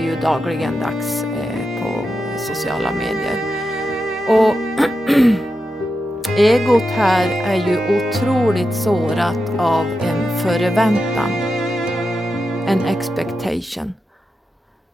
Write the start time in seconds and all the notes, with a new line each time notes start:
Already playing: A#2 F3 G#3 A#3 C4 D4 F4 A#4
0.14 D4
0.61 A#3 D4
1.08 D4
1.55 D4 F4
2.02 F4 G4
2.47 D#2 D#3 G3 A#3
2.95 D#4
3.42 D#4
3.88 D#4
4.35 A#3
4.83 D#4
5.30 D#4
5.80 G4
6.24 G#2 D#3 G#3 C4 D#4 G#4
6.74 D#4 F4
7.20 D#3 G#3 C4 D#4
7.66 G#3 D#4 G#4
8.13 G#2 F3 C4 F4
8.61 A#3 F4
9.08 F3 G#4
9.54 C4 G#4
9.99 A#2 F3 A#3 D4
10.47 D4 F4
10.94 F3 C4 D4
11.39 C4 D4
11.86 A#2 F3 C#4 F4
12.33 C#4
12.79 F3 C#4
13.26 F4